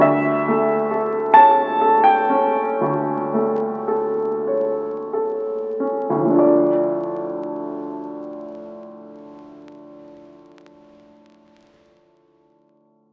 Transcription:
0.00 2.72 D2 medium
0.00 1.34 E5 medium
0.48 1.18 A3 soft
0.91 1.63 A4 soft
1.34 2.10 C#5 soft
1.34 2.04 A5 medium
1.81 2.59 A4 soft
2.04 5.45 G5 medium
2.30 3.11 C#4 soft
2.81 6.08 D2 soft
3.34 4.23 A3 soft
3.88 4.85 A4 soft
4.47 5.53 C#5 soft
5.13 6.19 A4 soft
5.80 6.41 C#4 soft
6.10 9.69 D2 soft
6.14 9.74 A2 soft
6.20 9.80 F3 soft
6.26 9.85 A3 soft
6.30 9.90 D4 soft
6.36 9.95 F4 soft
6.36 9.98 D5 soft

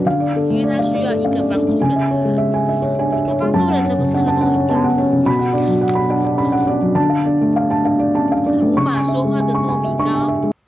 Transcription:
0.06 1.76 D3 soft
0.06 0.29 F5 medium
0.20 0.44 D5 soft
0.36 0.82 D4 soft
0.36 0.59 A4 soft
0.50 0.73 A3 soft
0.63 0.87 D5 soft
0.79 1.02 F5 soft
0.95 1.40 D4 soft
0.95 1.17 D5 soft
1.10 1.32 A4 soft
1.24 1.52 C#4 soft
1.24 1.46 F5 soft
1.40 1.61 D5 soft
1.54 1.81 D4 soft
1.54 1.76 A4 soft
1.68 1.81 A3 soft
1.82 3.51 C#3 soft
1.82 2.04 G#5 medium
1.96 2.18 E5 soft
2.11 2.33 C#5 soft
2.25 2.47 G#3 soft
2.38 2.61 E5 soft
2.54 2.76 G#5 soft
2.69 2.91 E5 soft
2.82 3.05 C#5 soft
2.99 3.26 D4 soft
2.99 3.21 G#5 soft
3.12 3.34 E5 soft
3.28 3.49 C#5 soft
3.42 3.55 G#3 soft
3.53 5.20 F#2 medium
3.53 3.76 A5 medium
3.69 3.91 F#5 soft
3.85 4.29 C#4 soft
3.85 4.06 C#5 soft
3.99 4.20 C#3 soft
4.14 4.41 D4 soft
4.14 4.35 F#5 soft
4.28 4.49 A5 medium
4.41 4.86 C#4 soft
4.41 4.63 F#5 medium
4.54 4.77 C#5 soft
4.69 4.97 B3 soft
4.69 4.91 A5 medium
4.84 5.06 F#5 soft
4.98 5.25 C#4 soft
4.98 5.20 C#5 soft
5.13 5.26 C#3 soft
5.26 6.94 B2 medium
5.26 5.48 B5 medium
5.39 5.62 F#5 soft
5.53 5.99 D4 soft
5.53 5.76 D5 soft
5.68 5.90 F#3 soft
5.81 6.04 F#5 soft
5.95 6.18 B5 medium
6.10 6.56 D4 soft
6.10 6.33 F#5 soft
6.24 6.48 D5 soft
6.38 6.67 C#4 soft
6.38 6.62 B5 medium
6.52 6.76 F#5 soft
6.67 6.97 D4 soft
6.67 6.91 D5 soft
6.81 6.96 F#3 soft
6.95 8.70 D3 medium
6.95 7.19 A5 medium
7.10 7.34 F5 soft
7.25 7.73 D4 soft
7.25 7.49 D5 soft
7.41 7.65 A3 soft
7.56 7.79 F5 medium
7.71 7.94 A5 medium
7.85 8.33 D4 soft
7.85 8.09 F5 soft
7.99 8.23 D5 soft
8.15 8.45 C#4 soft
8.15 8.39 A5 soft
8.32 8.55 F5 soft
8.46 8.76 D4 soft
8.46 8.70 D5 soft
8.62 8.76 A3 soft
8.77 10.52 C#3 medium
8.77 9.01 C#6 medium
8.94 9.17 G#5 soft
9.08 9.32 E5 soft
9.25 9.48 G#3 soft
9.40 9.63 G#5 soft
9.55 9.78 C#6 soft
9.69 9.92 G#5 soft
9.84 10.08 E5 soft
9.99 10.29 D4 soft
9.99 10.23 C#6 soft
10.15 10.38 G#5 soft
10.28 10.52 E5 soft
10.43 10.52 G#3 soft

